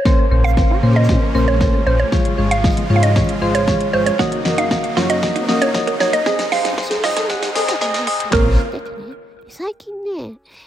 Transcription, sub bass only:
\new Staff \with { instrumentName = "Sub bass" } { \clef bass \time 4/4 \key bes \minor \tempo 4 = 116 r8 bes,,4 bes,4 bes,,4 bes,,8 | r8 aes,,4 aes,4 aes,,4 aes,,8 | r8 ges,,4 ges,4 ges,,4 ges,,8 | r8 aes,,4 aes,4 aes,,4 aes,,16 r16 |
bes,,8 r2. r8 | }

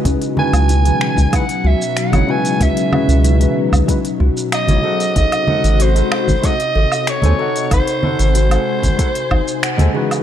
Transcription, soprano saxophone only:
\new Staff \with { instrumentName = "Soprano saxophone" } { \time 4/4 \key gis \phrygian \tempo 4 = 94 r8 gis''4. fis''8 e''8 fis''8 gis''8 | e''4. r4. dis''4 | dis''4 bis'4 dis''4 cis''4 | bis'4 bis'2~ bis'8 r8 | }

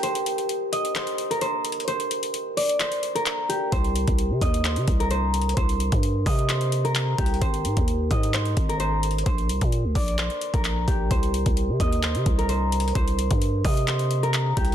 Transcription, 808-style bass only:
\new Staff \with { instrumentName = "808-style bass" } { \clef bass \time 4/4 \key c \minor \tempo 4 = 130 r1 | r1 | c,8. c,8 c16 ees,8. c16 c,4. | c,8. g,8. c2 c,8 |
aes,,8 aes,16 ees,8. aes,4 aes,,4. | bes,,8 c,16 bes,8 d,16 bes,,8. r8 bes,,8. bes,,8 | c,8. c,8 c16 ees,8. c16 c,4. | c,8. g,8. c2 c,8 | }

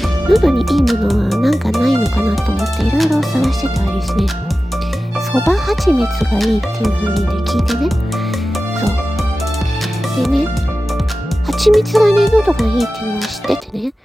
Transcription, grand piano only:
\new Staff \with { instrumentName = "Grand piano" } { \time 4/4 \key d \minor \tempo 4 = 141 <d'' d'''>8 <f'' f'''>8 <d'' d'''>8 <d'' d'''>8 <f'' f'''>4 <d'' d'''>4 | <d'' d'''>8 <f'' f'''>8 <d'' d'''>8 <d'' d'''>8 <e'' e'''>4. <d'' d'''>8 | <d'' d'''>8 <f'' f'''>8 <d'' d'''>8 <d'' d'''>8 <f'' f'''>4 <d'' d'''>4 | <d'' d'''>8 <f'' f'''>8 <d'' d'''>8 <d'' d'''>8 <e'' e'''>4. <d'' d'''>8 |
<d'' d'''>8 <f'' f'''>8 <d'' d'''>8 <d'' d'''>8 <f'' f'''>4 <d'' d'''>4 | <d'' d'''>8 <f'' f'''>8 <d'' d'''>8 <d'' d'''>8 <e'' e'''>4. <d'' d'''>8 | <d'' d'''>8 <f'' f'''>8 <d'' d'''>8 <d'' d'''>8 <f'' f'''>4 <d'' d'''>4 | <d'' d'''>8 <f'' f'''>8 <d'' d'''>8 <d'' d'''>8 <e'' e'''>4. <d'' d'''>8 | }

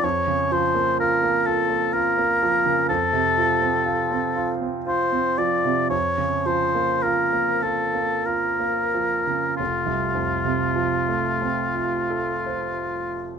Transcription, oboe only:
\new Staff \with { instrumentName = "Oboe" } { \time 3/4 \key f \major \tempo 4 = 55 des''8 c''8 bes'8 a'8 bes'4 | a'4. r8 c''8 d''8 | des''8 c''8 bes'8 a'8 bes'4 | f'2. | }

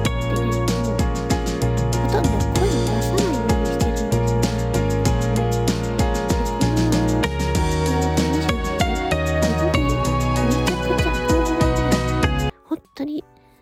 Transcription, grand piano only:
<<
  \new Staff \with { instrumentName = "Grand piano" } { \time 4/4 \key bes \phrygian \tempo 4 = 96 <bes des' f' bes'>8 <bes des' f' bes'>8 <bes des' f' bes'>8 <bes des' f' aes'>8 <bes des' f' aes'>8 <bes des' f' aes'>8 <bes des' f' bes'>8 <bes des' f' bes'>8 | <bes des' f' aes'>8 <bes des' f' aes'>8 <bes des' f' bes'>8 <bes des' f' aes'>8 <bes des' f' aes'>8 <bes des' f' bes'>8 <bes des' f' aes'>8 <bes des' f' bes'>8 | <bes des' f' aes'>8 <bes des' f' aes'>8 <bes des' f' bes'>8 <bes des' f' aes'>8 <bes des' f' bes'>8 <bes des' f' aes'>8 <bes des' f' aes'>8 <bes des' f' aes'>8 | <des' ees' ges' bes' des''>8 <des' ees' ges' bes' des''>8 <des' ees' ges' bes' des''>8 <des' ees' ges'>8 <des' ees' ges' bes'>8 <des' ees' ges' bes' des''>8 <des' ees' ges' bes' ees''>8 <b dis' fis' b' dis''>8~ |
<b dis' fis' b' dis''>8 <b dis' fis' b' dis''>8 <b dis' fis' b' des''>8 <b dis' fis' b' dis''>8 <b dis' fis' b' dis''>8 <b dis' fis' b' dis''>8 <b dis' fis' b' dis''>8 <des' f' aes' ces'' des''>8 | }
  \new Staff \with { instrumentName = "Grand piano" } { \clef bass \time 4/4 \key bes \phrygian bes,4. r2 r8 | bes,4. r2 r8 | bes,4. r2 r8 | ees4. r2 b,8~ |
b,4 r2 r8 des8 | }
>>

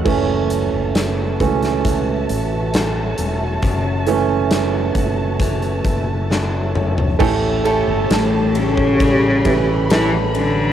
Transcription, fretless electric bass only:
\new Staff \with { instrumentName = "Fretless electric bass" } { \clef bass \time 4/4 \key fis \phrygian \tempo 4 = 67 fis,,8. fis,,8. cis,4 a,,4 e,,8 | fis,,4. fis,,4 fis,,4. | a,,8. g,,16 a,,4. a,,4. | }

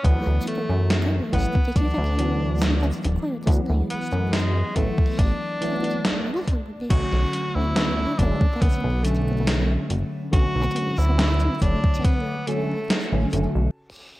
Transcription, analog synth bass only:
\new Staff \with { instrumentName = "Analog synth bass" } { \clef bass \time 4/4 \key b \minor \tempo 4 = 70 d,16 d,16 r16 fis,8 r16 a,,16 r16 d,16 d,4 r16 d,,16 r16 | d,16 d,16 r16 fis,8 r16 a,,16 r16 a,,16 r4. r16 | b,,16 b,,16 r16 d,8 r16 fis,,16 r16 b,,16 b,,4 r16 fis,,16 r16 | b,,16 b,,16 r16 d,8 r16 fis,,16 r4. a,,16 fis,,16 b,,16 | }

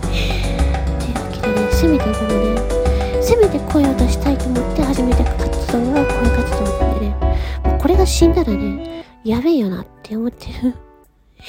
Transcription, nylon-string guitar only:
\new Staff \with { instrumentName = "Nylon-string guitar" } { \time 4/4 \key fis \phrygian \tempo 4 = 106 << { <e ais cis'>8 r16 <e ais cis'>8. <e ais cis'>16 r16 <b d' a'>8 r16 <b d' a'>8. <b d' a'>8 | <d' e' b'>8 r16 <d' e' b'>8. <d' e' b'>16 r16 <g d' e'>8 r16 <g d' e'>8. <g d' e'>8 | <cis' e' ais'>8. <cis' e' ais'>8. <cis' e' ais'>8 <cis' g' b'>8. <cis' g' b'>8. <cis' g' b'>16 r16 | <cis' e' fis'>16 r8 <cis' e' fis'>16 r8 <cis' e' fis'>16 r16 <a cis' e'>16 r16 <a cis' e'>16 r4 r16 | } \\ { fis,4 cis4 fis4 fis4 | g4 g4 a,4 e4 | fis4 cis4 e4 e4 | r1 | } >> }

